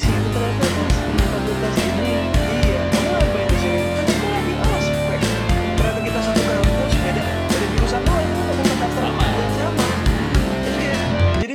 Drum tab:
HH |o-o-o-o-o-o-o-o-|o-o-o-o-o-o-o-o-|o-o-o-o-o-o-o-o-|o-o-o-o-o-o-o-o-|
SD |----o------oo---|----o------oo---|----o------oo---|----o------oo---|
T1 |----------------|----------------|----------------|----------------|
T2 |----------------|----------------|----------------|----------------|
FT |----------------|----------------|----------------|----------------|
BD |o-----o-o-------|o-o---o-o-------|o-----o-o-----o-|o-----o-o-------|

HH |o-o-o-o-o-o-----|
SD |----o-----ooo---|
T1 |-------------o--|
T2 |--------------o-|
FT |---------------o|
BD |o-----o-o-------|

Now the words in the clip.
sini ternyata us di fakultas ini. Iya kamu ngapain di sini? Kan aku lagi ospek. Ternyata kita satu kampus beda beda jurusan doang tapi fakultas sastra Sama. juga sama. Terus kayak jadi